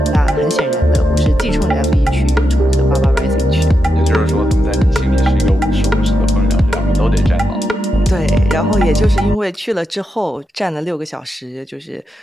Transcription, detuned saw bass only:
Already playing: D2
0.81 D2
1.26 D1
1.62 D2
1.93 C2
2.60 C2
3.48 D#2
4.37 C2
4.95 C2
5.40 G1
5.48 G1
6.15 G1
7.93 G1
8.37 G2
8.73 G1

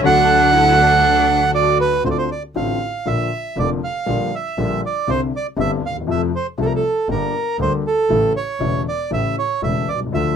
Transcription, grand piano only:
0.01 D2 D3 F#3 A3
0.05 F#4
2.04 D2 D3 A3 C4 F4
2.55 A1 A2 D3 A3 C4 F4
3.06 A#1 A#2 D3 F3 A#3 F4
3.56 F1 F2 D3 F3 A#3 F4
4.06 A#1 A#2 D3 G3 A#3 F4
4.58 A#1 A#2 D3 G3 A#3 F4
5.07 C2 C3 D3 G3 C4 E4
5.57 G1 G2 D3 G3 C4 E4
5.89 D2
5.95 D#2
6.01 E2
6.07 F2 C3 F3 A3 E4
6.58 C2 C3 F3 A3 E4
7.09 G1 G2 D3 G3 A#3 G4
7.59 D2 D3 G3 A#3 G4
8.10 A1 A2 C#3 E3 A3 E4
8.60 E1 E2 C#3 E3 A3 E4
9.10 A1 A2 C#3 E3 A3 E4
9.62 E1 E2 C#3 E3 A3 E4
9.94 B1
10.00 C2
10.07 C#2
10.12 D2 D3 F3 A3 F4

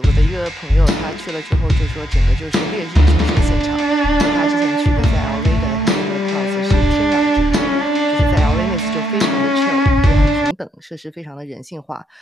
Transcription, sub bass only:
0.04 G1
0.69 G1
2.13 F1
2.95 D2
3.38 D1
4.04 D1
6.71 D1
7.37 D1
10.04 G1

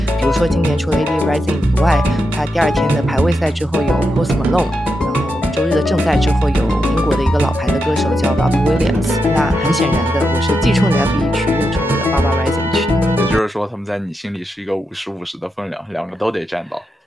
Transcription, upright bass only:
Already playing: A1
0.50 E2
0.92 E2
1.62 B1
2.05 A1
2.75 A2
3.18 E2
3.88 B1
4.30 A1
5.00 E2
5.43 E2
6.13 B1
6.55 A1
7.26 E2
7.67 E2
8.38 B1
8.80 A1
9.50 E2
9.92 E2
10.63 B1
11.05 A1
11.75 E2
12.17 E2
12.88 B1
13.30 A1

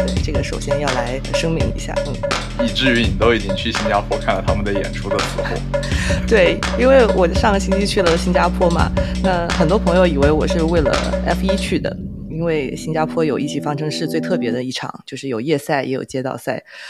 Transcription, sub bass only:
Already playing: B1
0.17 E1
0.67 D#1
0.88 E1
1.60 E1
2.32 E1
3.04 E1
3.76 E1
4.48 E1
5.20 F#1
5.92 B1
6.63 B1
7.35 B1
8.07 B1
8.79 B1
9.51 B1
10.23 B1
10.94 B1

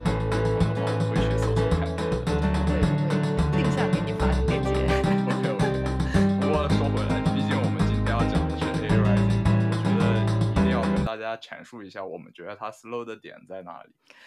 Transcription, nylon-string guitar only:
0.06 A2 E3 A3 C#4
0.32 E3 A3 C#4
0.62 E3
0.76 E3 A3 C#4
1.16 A2 E3 A3 C#4
1.57 E3 A3 C#4
1.72 E3
1.98 E3 A3 C#4
2.27 D3 F#3 A3 D4
2.42 F#3 A3 D4
2.69 F#3 A3 D4
2.83 A2
3.10 F#3 A3 D4
3.39 D3
3.53 F#3 A3 D4
3.79 F#3 A3 D4
3.94 A2
4.21 F#3 A3 D4
4.50 C4 D#4 G4 D5
4.64 D#4 G4 D5
4.89 D#4 G4 D5
5.05 G3 D#4 G4 D5
5.60 C4 D#4 G4 D5
6.14 G3 D#4 G4 D5
6.41 D#4 G4 D5
6.70 G#3 C4 D#4 A#4
7.09 C4 D#4 A#4
7.25 D#3
7.51 C4 D#4 A#4
7.80 G#3 C4 D#4 A#4
8.20 C4 D#4 A#4
8.36 D#3
8.61 C4 D#4 A#4
8.90 A2 G3 C#4 E4
9.05 G3 C#4 E4
9.45 E3 G3 C#4 E4
9.86 G3 C#4 E4
10.00 A2 G3 C#4 E4
10.56 E3 G3 C#4 E4
10.82 G3 C#4 E4

